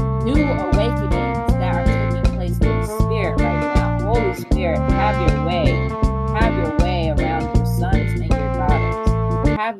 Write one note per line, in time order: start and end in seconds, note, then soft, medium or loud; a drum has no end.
0.00 0.30 C2 medium
0.00 0.19 C3 medium
0.00 0.38 A3 medium
0.21 0.26 D2 medium
0.21 0.26 A2 medium
0.21 closed hi-hat soft
0.34 0.55 A1 medium
0.34 0.48 A2 medium
0.34 0.44 F3 medium
0.34 0.56 C4 medium
0.34 0.44 C4 medium
0.34 1.11 D4 loud
0.34 0.45 D4 medium
0.34 0.56 F4 medium
0.34 0.57 A4 loud
0.34 kick medium
0.34 closed hi-hat medium
0.58 0.64 D2 medium
0.58 0.64 A2 medium
0.58 closed hi-hat soft
0.72 1.40 C2 medium
0.72 0.95 C3 medium
0.72 kick medium
0.72 cross-stick loud
0.72 closed hi-hat medium
0.96 1.02 D2 medium
0.96 1.02 A2 medium
0.96 closed hi-hat soft
1.10 1.20 F3 medium
1.10 1.53 A#3 medium
1.10 1.20 C4 medium
1.10 1.32 C4 medium
1.10 1.20 D4 medium
1.10 1.32 F4 medium
1.10 1.33 A4 medium
1.10 kick medium
1.10 closed hi-hat medium
1.34 1.40 D2 medium
1.34 1.40 A2 medium
1.34 closed hi-hat medium
1.48 1.82 A#1 medium
1.48 1.71 A#2 medium
1.48 2.39 C4 loud
1.48 kick loud
1.48 closed hi-hat loud
1.72 1.78 A#2 medium
1.72 1.78 F3 medium
1.72 closed hi-hat medium
1.86 2.20 A1 medium
1.86 2.09 A2 medium
1.86 1.96 A3 medium
1.86 1.96 A#3 medium
1.86 2.08 D4 medium
1.86 1.96 D4 medium
1.86 2.08 F4 medium
1.86 2.08 A4 medium
1.86 kick medium
1.86 closed hi-hat medium
2.10 2.15 A#2 medium
2.10 2.16 F3 medium
2.10 closed hi-hat medium
2.23 2.58 A#1 medium
2.23 2.46 A#2 medium
2.23 kick loud
2.23 cross-stick loud
2.23 closed hi-hat medium
2.47 2.53 A#2 medium
2.47 2.53 F3 medium
2.47 closed hi-hat soft
2.61 2.83 A1 medium
2.61 2.75 A2 medium
2.61 2.71 A3 medium
2.61 2.85 A3 medium
2.61 2.71 A#3 medium
2.61 2.84 D4 medium
2.61 2.72 D4 medium
2.61 2.84 F4 medium
2.61 2.84 A4 medium
2.61 kick medium
2.61 closed hi-hat medium
2.85 3.35 A3 medium
2.85 closed hi-hat medium
3.00 3.34 A1 medium
3.00 3.23 A2 medium
3.00 kick loud
3.00 closed hi-hat medium
3.24 3.29 A#2 medium
3.24 3.29 F3 medium
3.24 closed hi-hat soft
3.37 3.59 D2 medium
3.37 3.51 D3 medium
3.37 3.47 A3 medium
3.37 3.48 A#3 medium
3.37 3.59 D4 medium
3.37 4.11 D4 loud
3.37 3.48 D4 medium
3.37 3.60 F4 medium
3.37 3.60 A4 medium
3.37 kick medium
3.37 closed hi-hat medium
3.61 3.67 A#3 medium
3.61 3.68 D4 medium
3.61 cross-stick medium
3.61 closed hi-hat medium
3.75 4.30 A#1 medium
3.75 3.98 A#2 medium
3.75 kick loud
3.75 cross-stick loud
3.75 closed hi-hat medium
3.99 4.05 A#2 medium
3.99 4.05 F3 soft
3.99 closed hi-hat medium
4.14 4.23 A3 medium
4.14 4.23 A#3 medium
4.14 4.32 A#3 medium
4.14 4.36 D4 medium
4.14 4.24 D4 medium
4.14 4.36 F4 medium
4.14 4.36 A4 medium
4.14 kick medium
4.14 closed hi-hat medium
4.37 4.43 A#2 medium
4.37 4.43 F3 medium
4.37 cross-stick medium
4.37 closed hi-hat medium
4.51 4.86 D2 loud
4.51 4.74 D3 medium
4.51 5.69 C4 loud
4.51 kick loud
4.51 closed hi-hat medium
4.76 4.81 D2 medium
4.76 4.81 A2 medium
4.76 closed hi-hat medium
4.88 5.24 C2 medium
4.88 5.12 C3 medium
4.88 4.99 F3 medium
4.88 4.99 C4 medium
4.88 5.11 C4 medium
4.88 4.99 D4 medium
4.88 5.12 F4 medium
4.88 5.12 A4 medium
4.88 kick medium
4.88 closed hi-hat medium
5.14 5.19 D2 medium
5.14 5.19 A2 medium
5.14 closed hi-hat medium
5.26 5.62 D2 medium
5.26 5.49 D3 medium
5.26 kick loud
5.26 cross-stick loud
5.26 closed hi-hat medium
5.51 5.57 D2 medium
5.51 5.57 A2 medium
5.51 closed hi-hat soft
5.64 5.86 C2 medium
5.64 5.78 C3 medium
5.64 5.75 F3 medium
5.64 5.89 A3 medium
5.64 5.87 C4 medium
5.64 5.75 C4 medium
5.64 5.75 D4 medium
5.64 5.87 F4 medium
5.64 5.88 A4 medium
5.64 kick medium
5.64 closed hi-hat medium
5.88 5.95 D2 medium
5.88 5.94 A2 medium
5.88 6.43 A3 medium
5.88 closed hi-hat medium
6.02 6.37 C2 medium
6.02 6.25 C3 medium
6.02 kick loud
6.02 closed hi-hat medium
6.27 6.33 D2 medium
6.27 6.33 A2 medium
6.27 closed hi-hat soft
6.40 6.62 A1 medium
6.40 6.55 A2 medium
6.40 6.50 F3 medium
6.40 6.50 C4 medium
6.40 6.63 C4 medium
6.40 6.50 D4 medium
6.40 6.93 D4 loud
6.40 6.64 F4 medium
6.40 6.64 A4 medium
6.40 kick medium
6.40 closed hi-hat medium
6.64 6.70 D2 medium
6.64 6.70 A2 medium
6.64 closed hi-hat medium
6.79 7.47 C2 medium
6.79 7.02 C3 medium
6.79 kick loud
6.79 cross-stick loud
6.79 closed hi-hat medium
7.03 7.09 D2 soft
7.03 7.09 A2 medium
7.03 closed hi-hat soft
7.17 7.26 F3 medium
7.17 7.90 A#3 medium
7.17 7.27 C4 medium
7.17 7.39 C4 medium
7.17 7.27 D4 medium
7.17 7.40 F4 medium
7.17 7.40 A4 medium
7.17 kick medium
7.17 closed hi-hat medium
7.40 7.46 D2 medium
7.40 7.47 A2 medium
7.40 cross-stick medium
7.40 closed hi-hat medium
7.54 7.89 A#1 loud
7.54 7.77 A#2 loud
7.54 kick loud
7.54 closed hi-hat medium
7.77 7.84 A#2 medium
7.77 7.84 F3 medium
7.77 closed hi-hat medium
7.92 8.27 A1 medium
7.92 8.15 A2 medium
7.92 8.02 A3 medium
7.92 8.02 A#3 medium
7.92 8.15 D4 medium
7.92 8.03 D4 medium
7.92 8.15 F4 medium
7.92 8.16 A4 medium
7.92 kick medium
7.92 closed hi-hat medium
8.15 8.22 A#2 medium
8.15 8.22 F3 medium
8.15 closed hi-hat medium
8.30 8.65 A#1 medium
8.30 8.53 A#2 medium
8.30 8.66 C4 loud
8.30 kick loud
8.30 cross-stick loud
8.30 closed hi-hat medium
8.54 8.60 A#2 medium
8.54 8.60 F3 medium
8.54 closed hi-hat soft
8.68 8.90 A1 medium
8.68 8.82 A2 medium
8.68 8.78 A3 medium
8.68 9.46 A3 loud
8.68 8.78 A#3 medium
8.68 8.78 D4 medium
8.68 8.91 D4 medium
8.68 8.91 F4 medium
8.68 8.92 A4 loud
8.68 kick medium
8.68 closed hi-hat medium
8.92 closed hi-hat medium
9.06 9.41 A1 medium
9.06 9.29 A2 medium
9.06 kick loud
9.06 closed hi-hat medium
9.30 9.36 A#2 medium
9.30 9.36 F3 medium
9.30 closed hi-hat soft
9.44 9.56 D2 medium
9.44 9.56 D3 medium
9.44 9.54 A3 medium
9.44 9.54 A#3 medium
9.44 9.54 D4 medium
9.44 9.56 D4 loud
9.44 9.56 D4 medium
9.44 9.56 F4 medium
9.44 9.56 A4 medium
9.44 kick medium
9.44 closed hi-hat medium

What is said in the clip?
new awakenings that are taking place in the spirit right now. Holy Spirit, have your way. Have your way around your sons and your daughters. Have